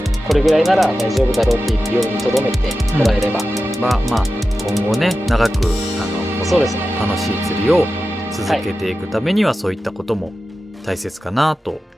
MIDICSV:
0, 0, Header, 1, 4, 480
1, 0, Start_track
1, 0, Tempo, 342857
1, 435, Time_signature, 4, 2, 24, 8
1, 16022, End_track
2, 0, Start_track
2, 0, Title_t, "Tine electric piano"
2, 0, Program_c, 0, 4
2, 0, Control_c, 0, 64, 127
2, 0, Note_on_c, 0, 56, 76
2, 0, Note_on_c, 0, 63, 71
2, 0, Note_on_c, 0, 67, 67
2, 0, Note_on_c, 0, 70, 86
2, 0, Note_on_c, 0, 72, 86
2, 0, Note_on_c, 0, 74, 81
2, 161, Note_off_c, 0, 56, 0
2, 174, Note_off_c, 0, 63, 0
2, 188, Note_off_c, 0, 67, 0
2, 201, Note_off_c, 0, 72, 0
2, 213, Control_c, 0, 64, 0
2, 216, Note_off_c, 0, 70, 0
2, 223, Note_off_c, 0, 74, 0
2, 393, Note_on_c, 0, 56, 90
2, 420, Note_on_c, 0, 63, 84
2, 447, Note_on_c, 0, 67, 81
2, 462, Control_c, 0, 64, 127
2, 473, Note_on_c, 0, 72, 98
2, 1107, Note_off_c, 0, 56, 0
2, 1120, Note_off_c, 0, 63, 0
2, 1134, Note_off_c, 0, 67, 0
2, 1138, Note_on_c, 0, 56, 87
2, 1146, Note_off_c, 0, 72, 0
2, 1151, Note_on_c, 0, 63, 79
2, 1163, Note_on_c, 0, 67, 78
2, 1178, Note_on_c, 0, 74, 92
2, 1581, Note_off_c, 0, 56, 0
2, 1598, Note_on_c, 0, 56, 81
2, 1605, Note_off_c, 0, 63, 0
2, 1612, Note_off_c, 0, 67, 0
2, 1619, Note_off_c, 0, 74, 0
2, 1624, Note_on_c, 0, 63, 70
2, 1650, Note_on_c, 0, 67, 74
2, 1678, Note_on_c, 0, 70, 90
2, 2296, Note_off_c, 0, 56, 0
2, 2313, Note_on_c, 0, 56, 73
2, 2322, Note_off_c, 0, 63, 0
2, 2335, Note_off_c, 0, 67, 0
2, 2341, Note_on_c, 0, 63, 68
2, 2349, Note_off_c, 0, 70, 0
2, 2367, Note_on_c, 0, 67, 70
2, 2394, Note_on_c, 0, 75, 82
2, 3016, Note_off_c, 0, 56, 0
2, 3033, Note_on_c, 0, 56, 74
2, 3040, Note_off_c, 0, 63, 0
2, 3053, Note_off_c, 0, 67, 0
2, 3059, Note_on_c, 0, 63, 68
2, 3067, Note_off_c, 0, 75, 0
2, 3086, Note_on_c, 0, 67, 68
2, 3112, Note_on_c, 0, 74, 84
2, 4219, Note_off_c, 0, 56, 0
2, 4236, Note_on_c, 0, 56, 87
2, 4239, Note_off_c, 0, 63, 0
2, 4253, Note_off_c, 0, 67, 0
2, 4262, Note_on_c, 0, 63, 83
2, 4266, Note_off_c, 0, 74, 0
2, 4289, Note_on_c, 0, 67, 82
2, 4316, Note_on_c, 0, 72, 100
2, 4948, Note_off_c, 0, 56, 0
2, 4961, Note_off_c, 0, 63, 0
2, 4972, Note_on_c, 0, 56, 87
2, 4974, Note_off_c, 0, 67, 0
2, 4985, Note_on_c, 0, 63, 81
2, 4988, Note_off_c, 0, 72, 0
2, 4999, Note_on_c, 0, 67, 77
2, 5011, Note_on_c, 0, 74, 98
2, 5418, Note_off_c, 0, 56, 0
2, 5434, Note_on_c, 0, 56, 81
2, 5443, Note_off_c, 0, 63, 0
2, 5450, Note_off_c, 0, 67, 0
2, 5456, Note_off_c, 0, 74, 0
2, 5460, Note_on_c, 0, 63, 71
2, 5487, Note_on_c, 0, 67, 76
2, 5515, Note_on_c, 0, 70, 90
2, 6137, Note_off_c, 0, 56, 0
2, 6154, Note_on_c, 0, 56, 75
2, 6160, Note_off_c, 0, 63, 0
2, 6173, Note_off_c, 0, 67, 0
2, 6181, Note_on_c, 0, 63, 66
2, 6187, Note_off_c, 0, 70, 0
2, 6207, Note_on_c, 0, 67, 67
2, 6233, Note_on_c, 0, 75, 81
2, 6859, Note_off_c, 0, 56, 0
2, 6876, Note_on_c, 0, 56, 75
2, 6881, Note_off_c, 0, 63, 0
2, 6893, Note_off_c, 0, 67, 0
2, 6901, Note_on_c, 0, 63, 69
2, 6906, Note_off_c, 0, 75, 0
2, 6927, Note_on_c, 0, 67, 69
2, 6955, Note_on_c, 0, 74, 79
2, 7797, Note_off_c, 0, 56, 0
2, 7814, Note_on_c, 0, 56, 79
2, 7837, Note_off_c, 0, 63, 0
2, 7854, Note_on_c, 0, 63, 71
2, 7877, Note_off_c, 0, 67, 0
2, 7891, Control_c, 0, 64, 0
2, 7894, Note_on_c, 0, 67, 71
2, 7895, Note_off_c, 0, 74, 0
2, 7932, Note_on_c, 0, 70, 89
2, 7997, Control_c, 0, 64, 127
2, 8136, Control_c, 0, 64, 0
2, 8386, Control_c, 0, 64, 127
2, 13348, Note_off_c, 0, 56, 0
2, 13388, Note_off_c, 0, 63, 0
2, 13428, Note_off_c, 0, 67, 0
2, 13466, Note_off_c, 0, 70, 0
2, 15472, Control_c, 0, 64, 0
2, 16022, End_track
3, 0, Start_track
3, 0, Title_t, "String section"
3, 0, Program_c, 1, 48
3, 0, Note_on_c, 1, 58, 73
3, 0, Note_on_c, 1, 63, 72
3, 0, Note_on_c, 1, 65, 86
3, 140, Note_off_c, 1, 58, 0
3, 161, Note_off_c, 1, 65, 0
3, 195, Note_on_c, 1, 56, 71
3, 197, Note_on_c, 1, 46, 77
3, 197, Note_on_c, 1, 60, 73
3, 197, Note_on_c, 1, 67, 84
3, 7820, Note_off_c, 1, 46, 0
3, 7820, Note_off_c, 1, 56, 0
3, 7820, Note_off_c, 1, 60, 0
3, 7820, Note_off_c, 1, 63, 0
3, 7820, Note_off_c, 1, 67, 0
3, 7877, Note_on_c, 1, 41, 77
3, 7877, Note_on_c, 1, 56, 71
3, 7877, Note_on_c, 1, 63, 72
3, 7878, Note_on_c, 1, 58, 73
3, 7878, Note_on_c, 1, 60, 73
3, 7878, Note_on_c, 1, 67, 90
3, 13020, Note_off_c, 1, 41, 0
3, 13020, Note_off_c, 1, 63, 0
3, 13021, Note_off_c, 1, 56, 0
3, 13021, Note_off_c, 1, 58, 0
3, 13021, Note_off_c, 1, 60, 0
3, 13021, Note_off_c, 1, 67, 0
3, 16022, End_track
4, 0, Start_track
4, 0, Title_t, "Drums"
4, 81, Note_on_c, 9, 36, 64
4, 81, Note_on_c, 9, 42, 35
4, 196, Note_off_c, 9, 42, 0
4, 196, Note_on_c, 9, 42, 63
4, 221, Note_off_c, 9, 36, 0
4, 336, Note_off_c, 9, 42, 0
4, 438, Note_on_c, 9, 36, 115
4, 438, Note_on_c, 9, 42, 88
4, 578, Note_off_c, 9, 36, 0
4, 578, Note_off_c, 9, 42, 0
4, 678, Note_on_c, 9, 42, 61
4, 818, Note_off_c, 9, 42, 0
4, 918, Note_on_c, 9, 42, 87
4, 1058, Note_off_c, 9, 42, 0
4, 1156, Note_on_c, 9, 42, 62
4, 1296, Note_off_c, 9, 42, 0
4, 1397, Note_on_c, 9, 42, 82
4, 1537, Note_off_c, 9, 42, 0
4, 1638, Note_on_c, 9, 36, 98
4, 1639, Note_on_c, 9, 42, 61
4, 1778, Note_off_c, 9, 36, 0
4, 1779, Note_off_c, 9, 42, 0
4, 1878, Note_on_c, 9, 42, 85
4, 2002, Note_off_c, 9, 42, 0
4, 2002, Note_on_c, 9, 36, 59
4, 2002, Note_on_c, 9, 42, 35
4, 2115, Note_off_c, 9, 42, 0
4, 2115, Note_on_c, 9, 42, 63
4, 2142, Note_off_c, 9, 36, 0
4, 2255, Note_off_c, 9, 42, 0
4, 2357, Note_on_c, 9, 42, 87
4, 2358, Note_on_c, 9, 36, 111
4, 2497, Note_off_c, 9, 42, 0
4, 2498, Note_off_c, 9, 36, 0
4, 2598, Note_on_c, 9, 42, 57
4, 2738, Note_off_c, 9, 42, 0
4, 2836, Note_on_c, 9, 42, 86
4, 2976, Note_off_c, 9, 42, 0
4, 3075, Note_on_c, 9, 42, 60
4, 3215, Note_off_c, 9, 42, 0
4, 3315, Note_on_c, 9, 42, 82
4, 3455, Note_off_c, 9, 42, 0
4, 3556, Note_on_c, 9, 42, 62
4, 3557, Note_on_c, 9, 36, 98
4, 3696, Note_off_c, 9, 42, 0
4, 3697, Note_off_c, 9, 36, 0
4, 3795, Note_on_c, 9, 42, 85
4, 3920, Note_off_c, 9, 42, 0
4, 3920, Note_on_c, 9, 36, 58
4, 3920, Note_on_c, 9, 42, 34
4, 4037, Note_off_c, 9, 42, 0
4, 4037, Note_on_c, 9, 42, 60
4, 4060, Note_off_c, 9, 36, 0
4, 4177, Note_off_c, 9, 42, 0
4, 4276, Note_on_c, 9, 36, 106
4, 4276, Note_on_c, 9, 42, 86
4, 4416, Note_off_c, 9, 36, 0
4, 4416, Note_off_c, 9, 42, 0
4, 4514, Note_on_c, 9, 42, 64
4, 4654, Note_off_c, 9, 42, 0
4, 4756, Note_on_c, 9, 42, 88
4, 4896, Note_off_c, 9, 42, 0
4, 4995, Note_on_c, 9, 42, 61
4, 5135, Note_off_c, 9, 42, 0
4, 5233, Note_on_c, 9, 42, 83
4, 5373, Note_off_c, 9, 42, 0
4, 5475, Note_on_c, 9, 42, 63
4, 5476, Note_on_c, 9, 36, 92
4, 5615, Note_off_c, 9, 42, 0
4, 5616, Note_off_c, 9, 36, 0
4, 5714, Note_on_c, 9, 42, 84
4, 5839, Note_off_c, 9, 42, 0
4, 5839, Note_on_c, 9, 42, 34
4, 5840, Note_on_c, 9, 36, 57
4, 5951, Note_off_c, 9, 42, 0
4, 5951, Note_on_c, 9, 42, 63
4, 5980, Note_off_c, 9, 36, 0
4, 6091, Note_off_c, 9, 42, 0
4, 6192, Note_on_c, 9, 42, 92
4, 6196, Note_on_c, 9, 36, 107
4, 6317, Note_off_c, 9, 42, 0
4, 6317, Note_on_c, 9, 42, 35
4, 6336, Note_off_c, 9, 36, 0
4, 6432, Note_off_c, 9, 42, 0
4, 6432, Note_on_c, 9, 42, 62
4, 6558, Note_off_c, 9, 42, 0
4, 6558, Note_on_c, 9, 42, 35
4, 6673, Note_off_c, 9, 42, 0
4, 6673, Note_on_c, 9, 42, 89
4, 6813, Note_off_c, 9, 42, 0
4, 6915, Note_on_c, 9, 42, 64
4, 7055, Note_off_c, 9, 42, 0
4, 7155, Note_on_c, 9, 42, 89
4, 7295, Note_off_c, 9, 42, 0
4, 7397, Note_on_c, 9, 36, 93
4, 7397, Note_on_c, 9, 42, 68
4, 7537, Note_off_c, 9, 36, 0
4, 7537, Note_off_c, 9, 42, 0
4, 7636, Note_on_c, 9, 42, 90
4, 7760, Note_off_c, 9, 42, 0
4, 7760, Note_on_c, 9, 36, 56
4, 7760, Note_on_c, 9, 42, 35
4, 7876, Note_off_c, 9, 36, 0
4, 7876, Note_on_c, 9, 36, 103
4, 7876, Note_on_c, 9, 49, 82
4, 7900, Note_off_c, 9, 42, 0
4, 8016, Note_off_c, 9, 36, 0
4, 8016, Note_off_c, 9, 49, 0
4, 16022, End_track
0, 0, End_of_file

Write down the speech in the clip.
これぐらいなら大丈夫だろうっていう量にとどめてもらえれば、はまあ今後ね長くあのこのそうですね。楽しい釣りを続けていくためにはそういったことも大切かなと、